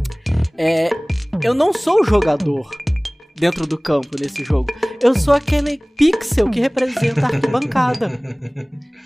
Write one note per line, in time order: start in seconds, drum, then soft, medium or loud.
0.12 closed hi-hat soft
0.26 kick medium
0.26 closed hi-hat medium
0.26 claves soft
0.29 kick medium
0.31 kick medium
0.34 kick medium
0.37 kick medium
0.39 kick medium
0.42 kick loud
0.42 closed hi-hat medium
0.68 claves medium
0.77 closed hi-hat soft
0.91 cross-stick loud
1.10 kick medium
1.10 closed hi-hat soft
1.10 claves medium
1.12 closed hi-hat soft
1.14 closed hi-hat soft
1.16 closed hi-hat soft
1.18 closed hi-hat soft
1.20 closed hi-hat soft
1.22 closed hi-hat soft
1.33 mid tom medium
1.42 closed hi-hat soft
1.42 claves medium
1.75 cross-stick medium
1.75 closed hi-hat medium
1.89 claves soft
1.98 claves soft
2.08 kick loud
2.08 cross-stick medium
2.08 claves soft
2.15 claves soft
2.22 cross-stick loud
2.22 closed hi-hat medium
2.22 claves medium
2.40 closed hi-hat soft
2.40 mid tom loud
2.73 closed hi-hat soft
2.73 claves soft
2.80 claves soft
2.87 kick loud
2.87 closed hi-hat medium
2.87 claves soft
2.96 claves soft
3.05 closed hi-hat medium
3.05 claves medium
3.38 closed hi-hat soft
3.52 closed hi-hat soft
3.52 claves medium
3.58 closed hi-hat soft
3.63 closed hi-hat medium
3.71 closed hi-hat medium
3.85 claves medium
4.03 closed hi-hat soft
4.13 closed hi-hat soft
4.18 closed hi-hat medium
4.24 closed hi-hat medium
4.28 closed hi-hat soft
4.36 closed hi-hat medium
4.36 claves medium
4.38 closed hi-hat soft
4.38 claves soft
4.40 claves soft
4.42 claves soft
4.44 closed hi-hat soft
4.44 claves soft
4.46 claves soft
4.48 kick loud
4.48 claves soft
4.68 cross-stick medium
4.68 claves medium
4.83 cross-stick loud
4.83 closed hi-hat medium
5.01 closed hi-hat medium
5.15 kick loud
5.15 mid tom loud
5.15 claves medium
5.34 closed hi-hat soft
5.36 closed hi-hat soft
5.41 closed hi-hat soft
5.43 closed hi-hat soft
5.46 kick loud
5.46 closed hi-hat soft
5.48 closed hi-hat medium
5.48 claves medium
5.59 closed hi-hat medium
5.66 closed hi-hat medium
5.70 closed hi-hat medium
5.99 closed hi-hat soft
5.99 claves medium
6.06 closed hi-hat soft
6.13 cross-stick loud
6.13 closed hi-hat medium
6.22 closed hi-hat soft
6.31 kick medium
6.39 closed hi-hat medium
6.46 mid tom loud
6.64 closed hi-hat soft
6.78 closed hi-hat medium
6.78 claves medium
6.97 cross-stick medium
6.97 closed hi-hat medium
7.00 closed hi-hat soft
7.04 closed hi-hat soft
7.04 claves medium
7.08 closed hi-hat soft
7.11 closed hi-hat soft
7.16 closed hi-hat soft
7.20 closed hi-hat soft
7.25 closed hi-hat soft
7.29 cross-stick medium
7.29 closed hi-hat soft
7.44 cross-stick loud
7.44 closed hi-hat medium
7.62 closed hi-hat medium
7.62 claves medium
7.76 mid tom loud
7.94 closed hi-hat soft
7.94 claves medium